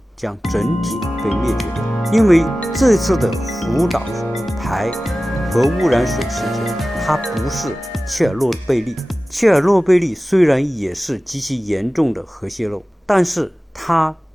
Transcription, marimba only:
0.45 1.01 G#3 medium
1.03 1.18 C#4 medium
1.18 1.30 G#3 medium
1.32 1.47 F4 medium
1.60 1.74 G#3 medium
1.76 1.88 G#4 medium
2.05 2.61 G#3 medium
2.63 2.74 A#4 loud
2.75 3.32 G#3 medium
3.33 3.48 C#4 medium
3.49 3.61 G#3 medium
3.62 3.77 F4 medium
3.91 4.05 G#3 medium
4.07 4.19 G#4 medium
4.35 4.92 G#3 medium
4.93 5.05 A#4 loud
5.06 5.62 G#3 medium
5.63 5.79 C#4 medium
5.80 5.91 G#3 medium
5.92 6.08 F4 medium
6.21 6.36 G#3 medium
6.37 6.50 G#4 medium
6.66 7.22 G#3 medium
7.24 7.36 A#4 loud

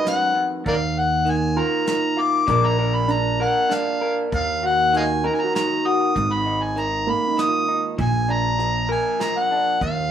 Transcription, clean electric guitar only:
0.00 1.24 D#3 medium
0.00 0.66 G#3 medium
0.00 0.62 F#4 medium
0.00 0.62 B4 medium
0.05 0.35 F#2 medium
0.35 0.64 F2 medium
0.65 2.47 D#2 medium
1.25 1.85 D#3 medium
1.57 2.49 A#4 medium
1.87 2.47 D#3 medium
2.17 2.44 F4 medium
2.47 4.31 A#2 medium
2.47 3.07 D4 medium
2.47 2.78 A#4 medium
2.79 3.40 A#4 medium
3.08 3.68 D4 medium
3.40 4.01 A#4 medium
3.69 4.28 D4 medium
4.01 5.24 A#4 medium
4.32 6.15 D#2 medium
4.63 5.85 F#4 soft
4.93 5.53 D#3 medium
5.24 6.18 A#4 medium
5.54 6.75 D#3 medium
5.86 6.12 F#4 medium
6.15 7.95 G#2 medium
6.46 7.67 D#4 medium
6.76 7.36 D#3 medium
7.37 7.98 D#3 medium
7.68 7.95 D#4 medium
7.98 9.81 A#2 medium
8.29 9.50 D4 soft
8.59 9.19 F3 medium
8.89 10.11 A#4 medium
9.20 9.77 F3 medium
9.51 9.78 D4 medium
9.81 10.11 D#2 medium

